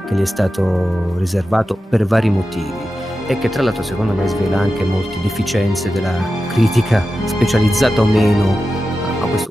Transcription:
0.00 2.12 D#2 soft
0.00 1.92 G3 soft
0.00 0.03 A#3 soft
0.00 2.12 A#3 soft
0.00 1.92 D#4 soft
0.00 2.13 D#4 soft
0.00 1.06 G4 medium
0.04 0.57 G3 soft
0.04 2.13 G4 soft
0.57 1.10 D#3 soft
1.10 1.64 F3 soft
1.64 2.17 G3 soft
2.15 6.16 F1 medium
2.15 6.16 F2 medium
2.15 4.14 C4 medium
2.15 3.15 F4 medium
2.15 2.63 G#4 medium
2.15 2.65 G#4 medium
2.15 4.14 F5 medium
2.15 4.14 G#5 medium
2.68 4.18 F4 medium
2.68 3.18 C5 medium
3.18 4.78 C3 soft
3.18 3.69 D#4 medium
3.18 3.68 A#4 medium
3.67 5.18 D4 medium
3.67 5.17 G#4 medium
4.17 6.16 G#3 soft
4.17 4.67 A#3 medium
4.17 6.16 D#4 medium
4.17 6.16 F4 medium
4.17 7.15 F4 medium
4.17 6.16 F5 medium
4.17 5.68 C6 medium
4.68 7.18 G#3 medium
5.17 8.16 C4 medium
5.17 6.19 G4 medium
5.68 5.94 A#5 medium
5.94 6.19 C6 medium
6.19 9.47 F1 medium
6.19 9.47 F2 medium
6.19 7.19 F4 medium
6.19 7.18 G#5 medium
6.19 7.18 D6 loud
7.18 8.15 G#3 medium
7.18 7.66 G#3 medium
7.18 8.14 G#4 medium
7.18 7.66 G#4 medium
7.18 8.14 G#5 medium
7.18 8.13 C6 loud
7.68 8.16 A#3 medium
7.68 8.15 G#4 medium
8.15 9.47 G#3 medium
8.15 9.47 C4 medium
8.15 9.47 D#4 medium
8.15 9.12 F4 medium
8.15 9.47 F4 medium
8.15 9.47 A#4 medium
8.15 9.11 G5 medium
8.15 8.40 A#5 loud
8.40 8.64 G5 loud
8.63 8.88 G#5 medium
8.88 9.11 G5 loud
9.12 9.47 G#4 medium
9.12 9.47 F5 medium
9.12 9.47 G#5 loud

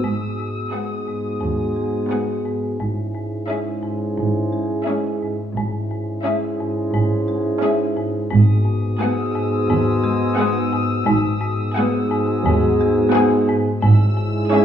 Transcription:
0.00 2.76 F#4 soft
0.00 0.62 D#6 soft
0.00 0.62 E6 soft
0.04 0.59 G#1 medium
0.04 0.59 G#2 medium
0.04 2.76 G#2 medium
0.04 0.25 G#2 medium
0.04 2.76 G#3 medium
0.04 2.76 B3 soft
0.39 0.60 G#2 soft
0.62 1.72 D#6 soft
0.72 0.94 G#3 soft
0.72 1.25 B3 soft
0.72 1.24 G#4 soft
0.72 1.24 F#5 soft
1.07 1.28 G#2 soft
1.41 1.97 D#2 medium
1.41 1.62 G#2 soft
1.76 1.97 G#3 soft
2.11 2.32 G#3 medium
2.11 2.62 B3 medium
2.11 2.62 G#4 soft
2.11 2.62 F#5 medium
2.45 2.66 G#2 soft
2.80 3.35 G#1 medium
2.80 3.01 G#2 medium
2.80 3.35 G#2 medium
2.80 5.38 G#2 medium
2.80 5.38 G#3 medium
2.80 5.37 C#4 medium
2.80 5.37 E4 soft
3.15 3.35 G#2 soft
3.48 3.69 G#3 soft
3.48 4.00 C#4 medium
3.48 4.00 G#4 medium
3.48 4.00 E5 medium
3.83 4.04 G#2 soft
4.17 4.72 G#1 medium
4.17 4.39 G#2 medium
4.17 4.73 G#2 medium
4.52 4.73 G#3 soft
4.85 5.08 G#3 medium
4.85 5.38 C#4 medium
4.85 5.38 G#4 medium
4.85 5.37 E5 medium
5.22 5.43 G#2 soft
5.54 6.10 G#1 medium
5.54 8.27 G#2 medium
5.54 6.10 G#2 medium
5.54 5.77 G#2 medium
5.54 8.28 G#3 medium
5.54 8.27 C#4 medium
5.54 8.27 E4 medium
5.91 6.12 G#2 soft
6.23 6.46 G#3 soft
6.23 6.76 C#4 medium
6.23 6.75 G#4 medium
6.23 6.76 E5 medium
6.60 6.80 G#2 medium
6.94 7.48 G#1 medium
6.94 7.15 G#2 medium
6.94 7.49 G#2 medium
7.28 7.49 G#3 soft
7.61 7.83 G#3 medium
7.61 8.14 C#4 medium
7.61 8.13 G#4 medium
7.61 8.14 E5 medium
7.97 8.17 G#2 medium
8.31 8.86 G#1 medium
8.31 8.52 G#2 medium
8.31 8.87 G#2 medium
8.31 11.04 G#2 medium
8.31 11.04 G#3 medium
8.31 11.04 B3 medium
8.31 11.04 F#4 medium
8.31 13.45 D#6 medium
8.65 8.86 G#2 medium
9.00 9.21 G#3 medium
9.00 9.52 B3 medium
9.00 9.52 G#4 medium
9.00 9.52 F#5 medium
9.00 13.45 E6 medium
9.35 9.56 G#2 medium
9.69 10.24 D#2 medium
9.69 9.90 G#2 medium
10.04 10.25 G#3 medium
10.37 10.59 G#3 medium
10.37 10.90 B3 medium
10.37 10.90 G#4 medium
10.37 10.89 F#5 medium
10.73 10.93 G#2 medium
11.06 11.62 G#1 medium
11.06 11.27 G#2 loud
11.06 11.62 G#2 loud
11.06 13.68 G#2 medium
11.06 13.68 G#3 medium
11.06 13.66 B3 medium
11.06 13.66 F#4 medium
11.41 11.62 G#2 medium
11.76 11.97 G#3 medium
11.76 12.28 B3 medium
11.76 12.28 G#4 medium
11.76 12.28 F#5 medium
12.11 12.32 G#2 medium
12.45 13.00 D#2 medium
12.45 12.66 G#2 medium
12.80 13.01 G#3 medium
13.13 13.35 G#3 medium
13.13 13.65 B3 medium
13.13 13.65 G#4 medium
13.13 13.65 F#5 medium
13.48 13.69 G#2 medium
13.82 14.38 G#1 loud
13.82 14.03 G#2 medium
13.82 14.38 G#2 medium
13.82 14.64 G#2 loud
13.82 14.64 G#3 loud
13.82 14.64 C#4 medium
13.82 14.64 E4 medium
13.82 14.64 E6 medium
14.17 14.38 G#2 medium
14.51 14.64 G#3 medium
14.51 14.64 C#4 medium
14.51 14.64 G#4 medium
14.51 14.64 E5 medium
14.51 14.64 G#6 medium

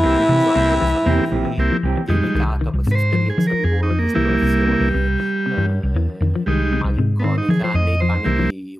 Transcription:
0.00 1.85 E3 loud
0.00 0.19 E3 medium
0.00 0.20 A#3 medium
0.00 0.22 C4 medium
0.00 1.85 E4 loud
0.00 1.84 E5 loud
0.00 muted clean electric guitar stroke medium
0.04 0.15 C2 medium
0.04 0.22 A#3 medium
0.04 0.20 C4 medium
0.04 0.23 E4 medium
0.04 0.20 G4 medium
0.04 0.23 G4 medium
0.29 0.40 C3 loud
0.29 0.45 E3 medium
0.29 0.43 E3 medium
0.29 0.45 A#3 medium
0.29 0.45 C4 medium
0.29 0.46 G4 medium
0.54 0.77 C2 loud
0.54 0.69 C3 medium
0.54 0.73 A#3 medium
0.54 0.74 C4 medium
0.54 0.74 E4 medium
0.54 0.74 G4 loud
0.68 0.84 A#3 soft
0.68 0.84 C4 medium
0.68 0.84 G4 medium
0.81 0.92 C2 medium
0.81 0.95 E3 medium
1.06 1.17 E2 loud
1.06 1.14 C3 medium
1.06 1.23 E3 medium
1.06 1.25 A#3 medium
1.06 1.22 A#3 medium
1.06 1.25 C4 medium
1.06 1.23 C4 medium
1.06 1.25 E4 medium
1.06 1.25 G4 loud
1.06 1.23 G4 medium
1.19 1.34 E3 medium
1.19 muted fingered electric bass stroke soft
1.31 1.43 A#1 medium
1.31 1.48 E3 medium
1.31 1.48 A#3 medium
1.31 1.48 C4 medium
1.31 1.48 G4 medium
1.45 1.59 E3 medium
1.58 1.69 C2 medium
1.58 1.77 A#3 loud
1.58 1.77 C4 medium
1.58 1.77 E4 loud
1.58 1.77 G4 loud
1.72 1.86 F3 medium
1.83 1.94 C2 medium
1.83 1.99 E3 medium
1.83 2.00 A#3 medium
1.83 2.00 C4 medium
1.83 2.00 G4 medium
1.97 2.04 E3 medium
2.08 2.20 F2 medium
2.08 2.17 D#3 medium
2.08 2.43 G3 medium
2.08 2.44 G#3 medium
2.08 2.44 D#4 medium
2.24 2.30 F3 medium
2.34 2.67 C2 medium
2.34 2.49 D#3 medium
2.61 2.75 D#3 medium
2.74 2.84 C2 medium
2.87 3.29 G#2 medium
2.87 3.01 C3 medium
2.91 2.95 B4 medium
2.91 3.29 C5 loud
3.13 3.26 F3 medium
3.30 3.46 G#4 medium
3.38 3.45 D#3 medium
3.38 3.49 F3 medium
3.47 3.64 A#4 medium
3.52 3.65 F3 medium
3.52 muted fingered electric bass stroke soft
3.64 4.06 F2 loud
3.64 3.81 G#4 medium
3.83 3.99 D#4 medium
3.91 4.04 F3 medium
3.99 4.14 A#3 medium
4.14 4.37 C2 medium
4.14 4.23 E3 medium
4.14 5.66 G3 medium
4.14 4.89 A#3 soft
4.14 4.89 E4 medium
4.29 4.36 F3 medium
4.42 4.73 C2 loud
4.42 4.56 C3 medium
4.68 4.81 C3 medium
4.80 4.91 C2 medium
4.94 5.15 C2 medium
4.94 5.08 C3 medium
5.20 muted clean electric guitar stroke medium
5.46 5.53 C3 medium
5.57 5.79 G2 medium
5.57 5.72 E3 medium
5.83 5.94 C2 medium
5.95 6.06 E2 medium
5.95 6.10 E3 medium
6.21 6.32 F2 medium
6.21 6.29 D#3 medium
6.36 6.42 F3 medium
6.46 6.79 C2 medium
6.46 6.62 D#3 medium
6.46 6.81 G3 medium
6.46 6.82 G#3 medium
6.46 6.82 D#4 medium
6.73 6.87 C3 medium
6.84 6.95 C2 medium
6.97 7.40 G#2 medium
6.97 7.12 C3 medium
7.19 7.23 B3 medium
7.24 7.38 D#3 medium
7.24 7.36 C4 medium
7.38 7.49 D#4 medium
7.49 7.57 D#3 medium
7.49 7.60 F3 medium
7.49 7.62 G#4 medium
7.62 7.78 F3 medium
7.62 7.75 C5 medium
7.62 muted fingered electric bass stroke soft
7.74 8.17 F2 loud
7.74 8.00 D#5 medium
8.00 8.16 F3 medium
8.00 8.50 C5 medium
8.24 8.47 C2 medium
8.24 8.34 E3 medium
8.24 8.50 G3 medium
8.24 8.50 A#3 medium
8.24 8.50 E4 medium
8.39 8.46 F3 medium

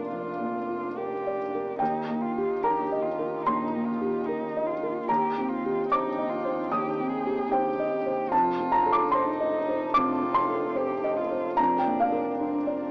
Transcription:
0.00 1.84 F1 medium
0.00 1.82 F2 medium
0.00 0.40 A#3 soft
0.00 1.80 A#3 soft
0.00 1.80 D4 soft
0.00 0.69 F4 soft
0.00 1.76 F4 soft
0.00 0.98 A#4 soft
0.00 1.27 D5 soft
0.00 1.35 A#5 medium
0.11 0.57 F3 soft
0.11 0.99 F4 medium
0.40 0.85 A#3 soft
0.69 1.14 F4 soft
0.98 1.78 G4 medium
0.98 1.42 A#4 soft
1.27 1.70 D5 soft
1.55 1.81 A#4 soft
1.79 3.41 D#2 soft
1.79 5.09 D#2 medium
1.79 5.05 A#3 soft
1.79 2.23 D#4 medium
1.79 5.08 D#4 soft
1.79 5.09 G4 soft
1.79 2.58 G5 medium
2.09 2.52 A#3 soft
2.21 2.64 F4 medium
2.38 2.81 G4 soft
2.62 3.03 G4 medium
2.62 3.07 A#4 soft
2.62 3.41 A#5 medium
2.92 3.35 D#5 soft
3.02 3.44 F4 medium
3.19 3.62 A#4 soft
3.43 3.87 D#4 medium
3.43 5.05 C6 medium
3.47 3.90 A#2 soft
3.75 4.18 A#3 soft
3.85 4.27 F4 soft
4.01 4.44 G4 soft
4.26 4.68 D#4 medium
4.26 4.71 A#4 soft
4.57 4.99 D#5 soft
4.66 5.09 F4 medium
4.83 5.09 A#4 soft
5.07 8.35 D#2 medium
5.07 6.67 D#2 soft
5.07 8.32 C4 soft
5.07 8.29 D#4 soft
5.07 5.50 G4 medium
5.07 8.28 G5 soft
5.07 5.86 A#5 medium
5.38 5.80 C4 soft
5.48 5.89 F4 medium
5.66 6.08 G4 soft
5.89 6.31 D#4 medium
5.89 6.34 C5 soft
5.89 6.68 D6 medium
6.18 6.61 D#5 soft
6.29 6.72 F4 medium
6.45 6.87 C5 soft
6.71 8.29 D#2 soft
6.71 7.11 G4 medium
6.71 7.48 D#6 medium
7.00 7.42 C4 soft
7.10 7.52 G#4 medium
7.26 7.69 G4 soft
7.51 8.31 G4 medium
7.51 7.95 C5 soft
7.51 8.28 G5 medium
7.79 8.22 D#5 soft
8.06 8.32 C5 soft
8.30 12.90 F1 medium
8.30 9.91 F2 medium
8.30 11.54 C4 medium
8.30 11.53 D#4 soft
8.30 9.14 F4 medium
8.30 11.57 A4 medium
8.30 8.69 A5 medium
8.60 9.03 C4 soft
8.72 8.91 A#5 medium
8.86 9.29 A4 soft
8.92 9.12 D6 medium
9.12 9.95 D#4 medium
9.12 9.57 C5 medium
9.12 9.90 C6 medium
9.40 9.84 D#5 medium
9.68 10.11 C5 medium
9.93 10.39 C3 soft
9.93 10.78 F4 medium
9.93 10.32 D6 medium
10.23 10.66 C4 soft
10.34 11.53 C6 medium
10.49 10.92 A4 medium
10.75 11.18 G4 medium
10.75 11.19 C5 medium
11.04 11.47 D#5 medium
11.16 11.60 F4 medium
11.31 11.58 C5 soft
11.57 12.90 F2 medium
11.57 12.90 A#3 medium
11.57 12.90 D4 medium
11.57 12.39 D4 medium
11.57 12.90 A#4 medium
11.57 11.76 A#5 medium
11.79 11.97 G5 medium
11.86 12.29 A#3 soft
12.00 12.90 F5 medium
12.12 12.56 A#4 soft
12.40 12.90 C4 medium
12.40 12.85 D4 soft
12.67 12.90 D5 soft

